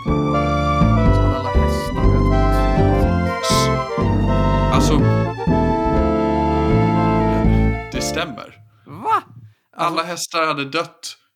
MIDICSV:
0, 0, Header, 1, 6, 480
1, 0, Start_track
1, 0, Key_signature, -1, "minor"
1, 0, Tempo, 492207
1, 70, Time_signature, 4, 2, 24, 8
1, 9402, End_track
2, 0, Start_track
2, 0, Title_t, "Violin section"
2, 0, Program_c, 0, 48
2, 68, Note_on_c, 0, 86, 109
2, 992, Note_off_c, 0, 86, 0
2, 1033, Note_on_c, 0, 83, 100
2, 1987, Note_on_c, 0, 84, 98
2, 1993, Note_off_c, 0, 83, 0
2, 2469, Note_off_c, 0, 84, 0
2, 2476, Note_on_c, 0, 81, 107
2, 2696, Note_off_c, 0, 81, 0
2, 2698, Note_on_c, 0, 79, 94
2, 2944, Note_off_c, 0, 79, 0
2, 2951, Note_on_c, 0, 84, 106
2, 3907, Note_off_c, 0, 84, 0
2, 3917, Note_on_c, 0, 82, 100
2, 4868, Note_off_c, 0, 82, 0
2, 4878, Note_on_c, 0, 81, 93
2, 5791, Note_off_c, 0, 81, 0
2, 5797, Note_on_c, 0, 77, 96
2, 7254, Note_off_c, 0, 77, 0
2, 7261, Note_on_c, 0, 79, 84
2, 7506, Note_off_c, 0, 79, 0
2, 7528, Note_on_c, 0, 77, 74
2, 7729, Note_off_c, 0, 77, 0
2, 7741, Note_on_c, 0, 77, 68
2, 7968, Note_off_c, 0, 77, 0
2, 9402, End_track
3, 0, Start_track
3, 0, Title_t, "Bandoneon"
3, 0, Program_c, 1, 23
3, 326, Note_on_c, 1, 74, 86
3, 329, Note_on_c, 1, 77, 97
3, 880, Note_off_c, 1, 74, 0
3, 938, Note_on_c, 1, 71, 83
3, 939, Note_off_c, 1, 77, 0
3, 941, Note_on_c, 1, 76, 100
3, 1373, Note_off_c, 1, 71, 0
3, 1375, Note_off_c, 1, 76, 0
3, 1401, Note_on_c, 1, 71, 75
3, 1420, Note_on_c, 1, 74, 89
3, 1843, Note_off_c, 1, 71, 0
3, 1853, Note_off_c, 1, 74, 0
3, 1897, Note_on_c, 1, 67, 72
3, 1909, Note_on_c, 1, 72, 88
3, 2000, Note_off_c, 1, 67, 0
3, 2009, Note_off_c, 1, 72, 0
3, 2243, Note_on_c, 1, 76, 84
3, 2263, Note_on_c, 1, 79, 112
3, 2797, Note_off_c, 1, 76, 0
3, 2842, Note_on_c, 1, 72, 83
3, 2861, Note_on_c, 1, 77, 102
3, 2863, Note_off_c, 1, 79, 0
3, 3282, Note_off_c, 1, 72, 0
3, 3292, Note_off_c, 1, 77, 0
3, 3320, Note_on_c, 1, 72, 88
3, 3344, Note_on_c, 1, 76, 103
3, 3760, Note_off_c, 1, 72, 0
3, 3773, Note_off_c, 1, 76, 0
3, 3795, Note_on_c, 1, 70, 66
3, 3812, Note_on_c, 1, 74, 90
3, 3901, Note_off_c, 1, 70, 0
3, 3914, Note_off_c, 1, 74, 0
3, 4166, Note_on_c, 1, 72, 85
3, 4182, Note_on_c, 1, 76, 107
3, 4714, Note_off_c, 1, 72, 0
3, 4758, Note_on_c, 1, 70, 67
3, 4778, Note_off_c, 1, 76, 0
3, 4780, Note_on_c, 1, 74, 80
3, 4808, Note_off_c, 1, 70, 0
3, 4826, Note_off_c, 1, 74, 0
3, 4882, Note_on_c, 1, 69, 82
3, 4901, Note_on_c, 1, 73, 108
3, 5096, Note_off_c, 1, 69, 0
3, 5123, Note_on_c, 1, 65, 65
3, 5128, Note_off_c, 1, 73, 0
3, 5140, Note_on_c, 1, 69, 75
3, 5172, Note_off_c, 1, 65, 0
3, 5186, Note_off_c, 1, 69, 0
3, 5242, Note_on_c, 1, 67, 67
3, 5261, Note_on_c, 1, 70, 83
3, 5292, Note_off_c, 1, 67, 0
3, 5306, Note_off_c, 1, 70, 0
3, 5366, Note_on_c, 1, 64, 75
3, 5378, Note_on_c, 1, 69, 100
3, 7239, Note_off_c, 1, 64, 0
3, 7245, Note_off_c, 1, 69, 0
3, 7745, Note_on_c, 1, 74, 90
3, 7971, Note_off_c, 1, 74, 0
3, 9402, End_track
4, 0, Start_track
4, 0, Title_t, "Flute"
4, 0, Program_c, 2, 73
4, 2458, Note_on_c, 2, 72, 98
4, 2693, Note_on_c, 2, 74, 108
4, 2707, Note_off_c, 2, 72, 0
4, 2931, Note_on_c, 2, 72, 102
4, 2945, Note_off_c, 2, 74, 0
4, 3178, Note_on_c, 2, 70, 97
4, 3193, Note_off_c, 2, 72, 0
4, 3415, Note_on_c, 2, 69, 106
4, 3430, Note_off_c, 2, 70, 0
4, 3655, Note_on_c, 2, 67, 91
4, 3669, Note_off_c, 2, 69, 0
4, 4020, Note_off_c, 2, 67, 0
4, 6292, Note_on_c, 2, 67, 84
4, 6526, Note_on_c, 2, 69, 94
4, 6541, Note_off_c, 2, 67, 0
4, 6757, Note_off_c, 2, 69, 0
4, 6763, Note_on_c, 2, 72, 104
4, 7021, Note_on_c, 2, 70, 90
4, 7036, Note_off_c, 2, 72, 0
4, 7258, Note_on_c, 2, 69, 96
4, 7273, Note_off_c, 2, 70, 0
4, 7746, Note_off_c, 2, 69, 0
4, 7752, Note_on_c, 2, 69, 73
4, 7975, Note_off_c, 2, 69, 0
4, 9402, End_track
5, 0, Start_track
5, 0, Title_t, "Grand piano"
5, 0, Program_c, 3, 0
5, 53, Note_on_c, 3, 53, 80
5, 63, Note_on_c, 3, 57, 75
5, 71, Note_on_c, 3, 38, 97
5, 73, Note_on_c, 3, 50, 100
5, 80, Note_on_c, 3, 62, 75
5, 94, Note_on_c, 3, 69, 86
5, 747, Note_off_c, 3, 53, 0
5, 752, Note_off_c, 3, 57, 0
5, 756, Note_off_c, 3, 38, 0
5, 757, Note_off_c, 3, 50, 0
5, 760, Note_off_c, 3, 62, 0
5, 767, Note_off_c, 3, 69, 0
5, 787, Note_on_c, 3, 33, 95
5, 787, Note_on_c, 3, 53, 79
5, 787, Note_on_c, 3, 57, 72
5, 787, Note_on_c, 3, 62, 76
5, 788, Note_on_c, 3, 69, 88
5, 790, Note_on_c, 3, 45, 95
5, 991, Note_off_c, 3, 33, 0
5, 991, Note_off_c, 3, 53, 0
5, 991, Note_off_c, 3, 57, 0
5, 991, Note_off_c, 3, 62, 0
5, 991, Note_off_c, 3, 69, 0
5, 993, Note_off_c, 3, 45, 0
5, 1021, Note_on_c, 3, 53, 78
5, 1023, Note_on_c, 3, 59, 73
5, 1025, Note_on_c, 3, 31, 94
5, 1025, Note_on_c, 3, 43, 88
5, 1026, Note_on_c, 3, 62, 73
5, 1030, Note_on_c, 3, 67, 81
5, 1228, Note_off_c, 3, 53, 0
5, 1230, Note_off_c, 3, 31, 0
5, 1230, Note_off_c, 3, 59, 0
5, 1231, Note_off_c, 3, 43, 0
5, 1231, Note_off_c, 3, 62, 0
5, 1233, Note_off_c, 3, 67, 0
5, 1502, Note_on_c, 3, 62, 62
5, 1503, Note_on_c, 3, 38, 89
5, 1504, Note_on_c, 3, 50, 88
5, 1504, Note_on_c, 3, 53, 72
5, 1505, Note_on_c, 3, 59, 65
5, 1505, Note_on_c, 3, 67, 83
5, 1709, Note_off_c, 3, 38, 0
5, 1709, Note_off_c, 3, 62, 0
5, 1710, Note_off_c, 3, 50, 0
5, 1710, Note_off_c, 3, 53, 0
5, 1710, Note_off_c, 3, 59, 0
5, 1710, Note_off_c, 3, 67, 0
5, 1811, Note_on_c, 3, 40, 50
5, 1863, Note_on_c, 3, 41, 60
5, 1872, Note_off_c, 3, 40, 0
5, 1923, Note_on_c, 3, 42, 76
5, 1928, Note_off_c, 3, 41, 0
5, 1969, Note_on_c, 3, 52, 78
5, 1978, Note_on_c, 3, 55, 77
5, 1982, Note_on_c, 3, 43, 90
5, 1987, Note_off_c, 3, 42, 0
5, 1988, Note_on_c, 3, 31, 98
5, 1990, Note_on_c, 3, 60, 71
5, 2002, Note_on_c, 3, 67, 94
5, 2663, Note_off_c, 3, 52, 0
5, 2668, Note_off_c, 3, 55, 0
5, 2670, Note_off_c, 3, 43, 0
5, 2673, Note_off_c, 3, 31, 0
5, 2674, Note_off_c, 3, 60, 0
5, 2680, Note_off_c, 3, 67, 0
5, 2701, Note_on_c, 3, 52, 84
5, 2704, Note_on_c, 3, 31, 105
5, 2707, Note_on_c, 3, 55, 73
5, 2707, Note_on_c, 3, 67, 94
5, 2709, Note_on_c, 3, 43, 104
5, 2709, Note_on_c, 3, 60, 76
5, 2907, Note_off_c, 3, 52, 0
5, 2908, Note_off_c, 3, 31, 0
5, 2910, Note_off_c, 3, 55, 0
5, 2910, Note_off_c, 3, 67, 0
5, 2911, Note_off_c, 3, 43, 0
5, 2911, Note_off_c, 3, 60, 0
5, 2941, Note_on_c, 3, 53, 88
5, 2942, Note_on_c, 3, 57, 76
5, 2946, Note_on_c, 3, 41, 88
5, 2947, Note_on_c, 3, 60, 73
5, 2947, Note_on_c, 3, 69, 82
5, 3147, Note_off_c, 3, 57, 0
5, 3149, Note_off_c, 3, 41, 0
5, 3149, Note_off_c, 3, 53, 0
5, 3150, Note_off_c, 3, 60, 0
5, 3150, Note_off_c, 3, 69, 0
5, 3409, Note_on_c, 3, 53, 77
5, 3410, Note_on_c, 3, 36, 89
5, 3410, Note_on_c, 3, 60, 68
5, 3412, Note_on_c, 3, 48, 96
5, 3413, Note_on_c, 3, 57, 63
5, 3414, Note_on_c, 3, 69, 90
5, 3620, Note_off_c, 3, 53, 0
5, 3620, Note_off_c, 3, 60, 0
5, 3621, Note_off_c, 3, 36, 0
5, 3621, Note_off_c, 3, 48, 0
5, 3622, Note_off_c, 3, 57, 0
5, 3622, Note_off_c, 3, 69, 0
5, 3876, Note_on_c, 3, 52, 87
5, 3890, Note_on_c, 3, 58, 79
5, 3897, Note_on_c, 3, 31, 94
5, 3897, Note_on_c, 3, 43, 106
5, 3899, Note_on_c, 3, 62, 81
5, 3918, Note_on_c, 3, 67, 88
5, 4572, Note_off_c, 3, 52, 0
5, 4579, Note_off_c, 3, 58, 0
5, 4582, Note_off_c, 3, 43, 0
5, 4583, Note_off_c, 3, 31, 0
5, 4584, Note_off_c, 3, 62, 0
5, 4593, Note_off_c, 3, 67, 0
5, 4610, Note_on_c, 3, 52, 82
5, 4611, Note_on_c, 3, 43, 94
5, 4614, Note_on_c, 3, 31, 107
5, 4616, Note_on_c, 3, 58, 76
5, 4618, Note_on_c, 3, 62, 82
5, 4618, Note_on_c, 3, 67, 96
5, 4818, Note_off_c, 3, 43, 0
5, 4818, Note_off_c, 3, 52, 0
5, 4820, Note_off_c, 3, 31, 0
5, 4821, Note_off_c, 3, 58, 0
5, 4822, Note_off_c, 3, 62, 0
5, 4822, Note_off_c, 3, 67, 0
5, 4861, Note_on_c, 3, 52, 79
5, 4861, Note_on_c, 3, 61, 72
5, 4863, Note_on_c, 3, 33, 94
5, 4863, Note_on_c, 3, 45, 93
5, 4863, Note_on_c, 3, 57, 75
5, 4868, Note_on_c, 3, 67, 87
5, 5063, Note_off_c, 3, 52, 0
5, 5064, Note_off_c, 3, 33, 0
5, 5064, Note_off_c, 3, 45, 0
5, 5064, Note_off_c, 3, 61, 0
5, 5065, Note_off_c, 3, 57, 0
5, 5067, Note_off_c, 3, 67, 0
5, 5334, Note_on_c, 3, 52, 74
5, 5336, Note_on_c, 3, 28, 95
5, 5337, Note_on_c, 3, 40, 90
5, 5337, Note_on_c, 3, 57, 63
5, 5340, Note_on_c, 3, 61, 67
5, 5343, Note_on_c, 3, 67, 83
5, 5539, Note_off_c, 3, 52, 0
5, 5541, Note_off_c, 3, 28, 0
5, 5541, Note_off_c, 3, 40, 0
5, 5541, Note_off_c, 3, 57, 0
5, 5542, Note_off_c, 3, 61, 0
5, 5544, Note_off_c, 3, 67, 0
5, 5639, Note_on_c, 3, 35, 48
5, 5693, Note_on_c, 3, 36, 62
5, 5701, Note_off_c, 3, 35, 0
5, 5750, Note_on_c, 3, 37, 71
5, 5757, Note_off_c, 3, 36, 0
5, 5775, Note_on_c, 3, 53, 82
5, 5789, Note_on_c, 3, 60, 79
5, 5797, Note_on_c, 3, 50, 98
5, 5798, Note_on_c, 3, 38, 100
5, 5801, Note_on_c, 3, 62, 78
5, 5816, Note_off_c, 3, 37, 0
5, 5818, Note_on_c, 3, 69, 97
5, 6483, Note_off_c, 3, 53, 0
5, 6490, Note_off_c, 3, 60, 0
5, 6494, Note_off_c, 3, 38, 0
5, 6494, Note_off_c, 3, 50, 0
5, 6496, Note_off_c, 3, 62, 0
5, 6504, Note_off_c, 3, 69, 0
5, 6508, Note_on_c, 3, 53, 84
5, 6522, Note_on_c, 3, 60, 79
5, 6529, Note_on_c, 3, 45, 94
5, 6533, Note_on_c, 3, 33, 90
5, 6535, Note_on_c, 3, 62, 74
5, 6546, Note_on_c, 3, 69, 92
5, 7213, Note_off_c, 3, 53, 0
5, 7220, Note_off_c, 3, 60, 0
5, 7223, Note_off_c, 3, 45, 0
5, 7225, Note_off_c, 3, 33, 0
5, 7226, Note_off_c, 3, 62, 0
5, 7232, Note_off_c, 3, 69, 0
5, 7255, Note_on_c, 3, 61, 67
5, 7256, Note_on_c, 3, 55, 69
5, 7257, Note_on_c, 3, 45, 85
5, 7257, Note_on_c, 3, 64, 67
5, 7258, Note_on_c, 3, 33, 83
5, 7258, Note_on_c, 3, 69, 82
5, 7464, Note_off_c, 3, 55, 0
5, 7464, Note_off_c, 3, 61, 0
5, 7465, Note_off_c, 3, 45, 0
5, 7465, Note_off_c, 3, 64, 0
5, 7466, Note_off_c, 3, 33, 0
5, 7466, Note_off_c, 3, 69, 0
5, 7733, Note_on_c, 3, 72, 65
5, 7735, Note_on_c, 3, 62, 52
5, 7735, Note_on_c, 3, 65, 53
5, 7739, Note_on_c, 3, 38, 57
5, 7942, Note_off_c, 3, 72, 0
5, 7943, Note_off_c, 3, 62, 0
5, 7943, Note_off_c, 3, 65, 0
5, 7945, Note_off_c, 3, 38, 0
5, 9402, End_track
6, 0, Start_track
6, 0, Title_t, "Upright bass"
6, 0, Program_c, 4, 32
6, 73, Note_on_c, 4, 38, 94
6, 756, Note_off_c, 4, 38, 0
6, 791, Note_on_c, 4, 33, 107
6, 993, Note_off_c, 4, 33, 0
6, 1029, Note_on_c, 4, 31, 111
6, 1233, Note_off_c, 4, 31, 0
6, 1505, Note_on_c, 4, 38, 102
6, 1710, Note_off_c, 4, 38, 0
6, 1812, Note_on_c, 4, 28, 59
6, 1868, Note_off_c, 4, 28, 0
6, 1874, Note_on_c, 4, 29, 61
6, 1924, Note_off_c, 4, 29, 0
6, 1930, Note_on_c, 4, 30, 70
6, 1977, Note_off_c, 4, 30, 0
6, 1982, Note_on_c, 4, 31, 103
6, 2670, Note_off_c, 4, 31, 0
6, 2712, Note_on_c, 4, 31, 100
6, 2912, Note_off_c, 4, 31, 0
6, 2950, Note_on_c, 4, 41, 102
6, 3151, Note_off_c, 4, 41, 0
6, 3424, Note_on_c, 4, 36, 104
6, 3627, Note_off_c, 4, 36, 0
6, 3908, Note_on_c, 4, 31, 105
6, 4588, Note_off_c, 4, 31, 0
6, 4628, Note_on_c, 4, 31, 104
6, 4827, Note_off_c, 4, 31, 0
6, 4861, Note_on_c, 4, 33, 109
6, 5063, Note_off_c, 4, 33, 0
6, 5334, Note_on_c, 4, 28, 95
6, 5539, Note_off_c, 4, 28, 0
6, 5635, Note_on_c, 4, 35, 56
6, 5692, Note_off_c, 4, 35, 0
6, 5698, Note_on_c, 4, 36, 58
6, 5754, Note_off_c, 4, 36, 0
6, 5760, Note_on_c, 4, 37, 72
6, 5809, Note_off_c, 4, 37, 0
6, 5815, Note_on_c, 4, 38, 102
6, 6503, Note_off_c, 4, 38, 0
6, 6534, Note_on_c, 4, 33, 105
6, 7226, Note_off_c, 4, 33, 0
6, 7259, Note_on_c, 4, 33, 96
6, 7466, Note_off_c, 4, 33, 0
6, 7741, Note_on_c, 4, 38, 53
6, 7946, Note_off_c, 4, 38, 0
6, 9402, End_track
0, 0, End_of_file